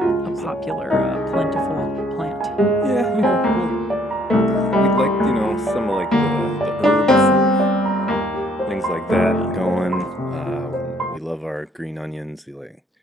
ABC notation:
X:1
M:2/4
L:1/16
Q:1/4=66
K:Db
V:1 name="Upright piano"
D,, F d a C,, A e a | D,, A f a A,, A f a | [K:Bb] D,, F d b C,, E e c' | D,, F d b D, F d b |
[G,,,G,,] G d b E,, G c c' | [F,,,F,,] F c c' C, F c c' |]
V:2 name="Upright piano"
F4 E2 D2- | D2 z2 A,3 C | [K:Bb] B,4 A,2 G,2- | G,2 z2 B,3 D |
C4 B,4 | A,4 z4 |]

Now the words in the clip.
a popular, uh, plentiful plant. yeah you know well we'd like you know some of like the the herbs and things like that yeah. going uh we love our green onions we like